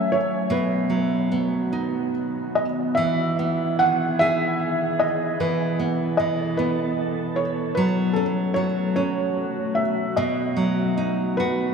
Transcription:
0.00 0.47 F#3 medium
0.00 0.49 F#3 medium
0.00 0.48 A3 medium
0.00 0.47 C#4 medium
0.00 0.47 A4 soft
0.00 0.15 E5 medium
0.00 0.49 G#5 medium
0.12 0.53 C#5 medium
0.50 2.93 B2 medium
0.50 2.97 B3 medium
0.50 2.11 B4 medium
0.55 2.97 D#3 medium
0.55 2.97 F#4 medium
0.90 2.52 F#3 soft
1.32 2.94 B3 soft
1.73 2.94 D#4 soft
2.55 2.65 D#5 medium
2.95 5.36 E3 medium
2.95 3.81 E5 medium
3.00 10.15 B2 medium
3.00 5.39 B3 medium
3.00 5.39 G#4 medium
3.39 4.96 B3 soft
3.79 5.36 D#3 soft
3.79 4.21 F#5 medium
4.19 5.37 G#4 medium
4.19 5.02 E5 medium
5.00 5.41 D#5 medium
5.40 6.18 E3 medium
5.40 7.77 A4 medium
5.40 6.15 B4 medium
5.44 7.77 B3 medium
5.79 6.58 B3 medium
6.17 7.74 E3 soft
6.17 6.59 D#5 medium
6.57 7.74 B3 medium
6.57 7.39 B4 medium
7.36 7.78 C#5 medium
7.75 8.55 F#3 medium
7.75 10.16 A3 medium
7.75 11.74 F#4 medium
7.75 7.84 B4 medium
8.13 8.95 C#4 soft
8.13 8.23 A4 medium
8.54 10.14 F#3 medium
8.54 8.63 C#5 medium
8.96 10.14 C#4 medium
8.96 9.80 C#5 medium
9.75 10.18 E5 medium
10.16 11.74 B2 medium
10.16 11.74 D#3 medium
10.16 11.74 B3 medium
10.16 11.74 D#5 medium
10.57 11.74 F#3 soft
10.97 11.74 D#4 medium
11.37 11.74 F#4 medium
11.37 11.74 B4 medium

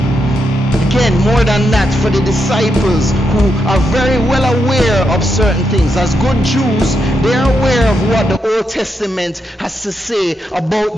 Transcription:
0.00 0.34 A#1 loud
0.00 1.71 C2 medium
0.00 1.74 C2 medium
0.00 1.72 G2 medium
0.00 1.72 G2 loud
0.00 1.72 C3 medium
0.00 1.77 C3 medium
0.36 crash medium
0.71 1.36 G1 loud
0.71 snare loud
0.71 crash loud
1.37 kick medium
1.37 crash medium
1.73 2.38 C1 medium
1.73 3.76 C2 medium
1.73 3.75 G2 medium
1.73 kick loud
1.73 crash loud
1.78 3.79 C3 loud
2.39 crash medium
2.74 3.39 D#1 medium
2.74 snare loud
2.74 crash loud
3.39 kick loud
3.39 crash medium
3.76 4.40 C1 loud
3.76 5.78 C2 medium
3.76 5.77 G2 medium
3.76 5.82 C3 medium
3.76 kick loud
3.76 crash medium
4.41 crash medium
4.78 5.42 F1 medium
4.78 snare loud
4.78 crash medium
5.42 kick medium
5.42 crash medium
5.78 6.42 C1 loud
5.78 7.80 C2 medium
5.78 7.80 G2 loud
5.78 kick loud
5.78 crash medium
5.83 7.84 C3 loud
6.43 crash medium
6.80 7.21 D#1 medium
6.80 snare loud
6.80 crash medium
7.45 7.68 G1 medium
7.45 kick loud
7.45 crash medium
7.81 8.38 A#1 medium
7.81 8.38 C2 medium
7.81 8.38 G2 medium
7.81 8.38 C3 medium
7.81 kick medium
7.81 crash loud

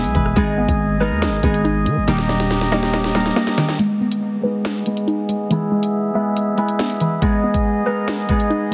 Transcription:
0.00 0.15 G#3 medium
0.00 0.35 G#3 medium
0.00 0.36 B3 loud
0.00 0.36 B3 medium
0.00 0.43 E4 medium
0.00 0.37 G#4 loud
0.00 2.04 G#4 medium
0.00 0.15 B4 loud
0.00 0.35 E5 medium
0.00 0.37 E5 loud
0.00 0.43 E5 medium
0.00 1.22 G#5 medium
0.00 2.04 G#5 medium
0.04 0.14 B1 loud
0.04 closed hi-hat medium
0.15 0.35 E1 loud
0.15 0.37 E3 medium
0.15 1.07 B4 medium
0.15 kick loud
0.15 closed hi-hat medium
0.26 cross-stick medium
0.36 0.67 G#1 loud
0.36 0.99 G#3 loud
0.36 1.65 G#3 medium
0.36 1.00 B3 loud
0.36 1.00 D#4 loud
0.36 1.44 G#4 loud
0.36 3.76 D#5 medium
0.36 kick loud
0.36 closed hi-hat medium
0.58 1.86 B3 medium
0.69 1.13 G#1 loud
0.69 kick loud
0.69 closed hi-hat medium
1.00 1.42 G#3 medium
1.00 1.38 B3 medium
1.00 1.39 D#4 medium
1.00 1.39 A#4 loud
1.00 2.08 B4 loud
1.11 1.29 D#2 loud
1.22 snare loud
1.22 closed hi-hat medium
1.27 1.43 G#1 loud
1.43 1.88 G#1 loud
1.43 2.13 G#3 medium
1.43 2.14 B3 medium
1.43 2.08 D#4 medium
1.43 2.13 G#4 loud
1.43 kick medium
1.43 closed hi-hat medium
1.54 closed hi-hat medium
1.65 2.08 D#4 loud
1.65 closed hi-hat medium
1.86 1.99 D#3 loud
1.86 2.07 G#3 medium
1.86 closed hi-hat medium
1.97 2.07 G#1 loud
2.07 3.32 D#1 loud
2.07 3.36 D#3 medium
2.07 2.70 G3 loud
2.07 2.72 A#3 loud
2.07 2.72 D#4 loud
2.07 3.78 G4 medium
2.07 2.72 G4 loud
2.07 3.78 A#5 medium
2.07 snare medium
2.07 closed hi-hat medium
2.18 snare medium
2.29 3.58 G3 medium
2.29 snare medium
2.40 snare medium
2.40 closed hi-hat medium
2.51 snare medium
2.61 snare medium
2.72 3.13 G3 medium
2.72 3.10 A#3 medium
2.72 3.10 D#4 medium
2.72 3.10 G4 medium
2.72 4.64 C#5 medium
2.72 3.79 D#5 loud
2.72 snare medium
2.83 snare medium
2.94 3.36 D#5 medium
2.94 snare loud
2.94 closed hi-hat medium
3.04 snare medium
3.14 3.84 G3 medium
3.14 3.85 A#3 medium
3.14 3.79 D#4 medium
3.14 3.85 A#4 medium
3.14 snare loud
3.14 closed hi-hat medium
3.20 closed hi-hat medium
3.26 snare medium
3.26 closed hi-hat medium
3.31 closed hi-hat medium
3.36 3.79 A#3 loud
3.36 5.15 D#5 medium
3.36 snare loud
3.47 snare medium
3.47 closed hi-hat medium
3.58 3.79 D#3 medium
3.58 3.84 G5 medium
3.58 snare loud
3.58 closed hi-hat medium
3.69 snare loud
3.78 4.42 G#3 loud
3.78 5.08 G#3 medium
3.78 4.43 B3 loud
3.78 8.74 B3 medium
3.78 4.43 D#4 loud
3.78 8.74 G#4 medium
3.78 4.87 G#4 loud
3.78 5.49 D#5 medium
3.78 closed hi-hat medium
4.01 5.29 B3 medium
4.12 closed hi-hat medium
4.43 4.85 G#3 medium
4.43 4.81 B3 medium
4.43 4.82 D#4 medium
4.43 5.51 B4 loud
4.43 4.82 B4 medium
4.65 snare loud
4.65 closed hi-hat medium
4.86 5.49 G#3 medium
4.86 5.51 B3 medium
4.86 5.57 D#4 medium
4.86 5.52 G#4 medium
4.86 closed hi-hat medium
4.97 closed hi-hat medium
5.07 5.51 D#4 loud
5.07 closed hi-hat medium
5.29 5.51 G#3 medium
5.29 closed hi-hat medium
5.50 6.79 E3 medium
5.50 6.13 G#3 loud
5.50 6.14 B3 loud
5.50 6.14 E4 loud
5.50 7.23 G#4 loud
5.50 7.20 E5 medium
5.50 closed hi-hat medium
5.72 7.00 G#3 medium
5.83 closed hi-hat medium
6.14 6.56 G#3 medium
6.14 6.53 B3 medium
6.14 6.53 E4 medium
6.14 6.53 B4 loud
6.14 7.22 E5 medium
6.37 closed hi-hat medium
6.57 7.21 G#3 medium
6.57 7.22 B3 medium
6.57 7.28 E4 medium
6.57 7.01 B4 loud
6.57 8.08 G#5 medium
6.57 closed hi-hat soft
6.68 closed hi-hat medium
6.79 7.22 B3 medium
6.79 7.28 E5 medium
6.79 snare loud
6.90 closed hi-hat medium
7.00 7.22 E3 medium
7.00 7.93 B4 medium
7.00 closed hi-hat medium
7.22 7.84 G#3 loud
7.22 8.51 G#3 medium
7.22 7.86 B3 loud
7.22 7.86 D#4 loud
7.22 8.30 G#4 loud
7.22 8.74 D#5 medium
7.22 kick loud
7.22 closed hi-hat medium
7.44 8.72 B3 medium
7.54 kick loud
7.54 closed hi-hat medium
7.85 8.28 G#3 medium
7.85 8.24 B3 medium
7.85 8.24 D#4 medium
7.85 8.24 A#4 loud
7.85 8.74 B4 medium
8.08 snare loud
8.08 closed hi-hat medium
8.29 8.74 G#3 medium
8.29 8.74 B3 medium
8.29 8.74 D#4 medium
8.29 8.74 G#4 medium
8.29 kick medium
8.29 closed hi-hat medium
8.40 closed hi-hat medium
8.50 8.74 D#4 medium
8.50 closed hi-hat medium

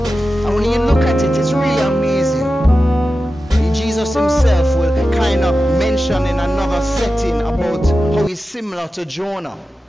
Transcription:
0.00 0.86 F1 medium
0.00 0.90 C#3 soft
0.00 0.87 D#3 soft
0.00 0.89 G#3 soft
0.00 0.92 F4 medium
0.04 0.67 G#3 medium
0.04 snare soft
0.04 hi-hat pedal soft
0.66 0.92 A#3 medium
0.88 2.59 D#2 medium
0.88 2.64 C#3 soft
0.88 2.62 D#3 medium
0.88 2.63 G#3 soft
0.88 brush sweep soft
0.93 1.55 C4 medium
0.93 2.65 F4 medium
1.53 1.82 C#4 medium
1.77 2.43 C4 medium
1.77 snare soft
1.77 hi-hat pedal soft
2.42 2.66 C#4 medium
2.60 4.35 E3 soft
2.60 4.37 A3 soft
2.60 brush sweep soft
2.64 3.46 D2 medium
2.64 3.31 B3 medium
2.64 4.38 D4 soft
2.71 4.40 F#4 soft
3.50 4.33 D2 medium
3.50 3.58 G#3 medium
3.50 snare soft
3.50 hi-hat pedal soft
3.56 4.12 A3 medium
4.14 4.42 D4 medium
4.36 6.06 C#2 medium
4.36 brush sweep soft
4.41 5.04 C4 medium
4.96 7.84 C#3 soft
4.96 7.81 G#3 soft
4.96 7.84 D#4 soft
4.96 7.83 F4 medium
5.02 5.30 A#3 medium
5.23 snare soft
5.23 hi-hat pedal soft
5.29 6.14 C4 medium
6.10 7.52 G#1 medium
6.10 7.00 C#4 medium
6.10 brush sweep soft
6.96 7.57 A#3 medium
6.96 snare soft
6.96 hi-hat pedal soft
7.55 7.81 D2 medium
7.55 7.87 F#3 medium
7.80 8.27 D#2 medium
7.80 8.27 D#3 soft
7.80 8.27 G#3 soft
7.80 8.27 C#4 soft
7.80 brush sweep soft
7.85 8.27 G#3 medium
7.85 8.27 F4 soft

